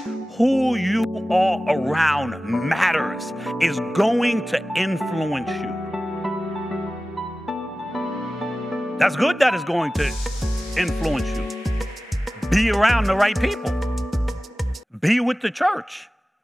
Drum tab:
CC |----------------|----------------|----------------|----------------|
HH |----------------|----------------|----------------|----------------|
SH |----------------|----------------|----------------|----------------|
SD |----------------|----------------|----------------|----------------|
BD |----------------|----------------|----------------|----------------|

CC |x---------------|----------------|
HH |--x---x---x---x-|--x---x---x---x-|
SH |xxxxxxxxxxxxxxxx|xxxxxxxxxxxxxxxx|
SD |--r---------r--r|--r------r--r-r-|
BD |o--o-------o----|o--o-------o----|